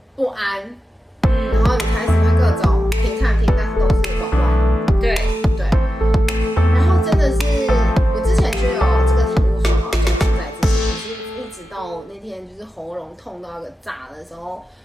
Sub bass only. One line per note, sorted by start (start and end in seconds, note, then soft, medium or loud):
1.24 1.34 A1 loud
1.52 1.94 A1 loud
2.08 2.50 E2 medium
2.64 3.06 A1 loud
3.20 3.49 A1 medium
3.48 3.59 E1 loud
3.76 4.19 E1 loud
4.32 4.75 B1 medium
4.88 5.31 E1 loud
5.44 5.74 G1 medium
5.72 5.83 A1 loud
6.00 6.43 A1 loud
6.56 6.99 E2 medium
7.12 7.55 A1 loud
7.68 7.90 A1 medium
7.96 8.07 A1 loud
8.24 8.67 A1 loud
8.81 9.23 C2 medium
9.37 9.79 A1 loud
9.93 10.14 A1 medium
10.21 10.36 A1 loud
10.63 10.89 A1 loud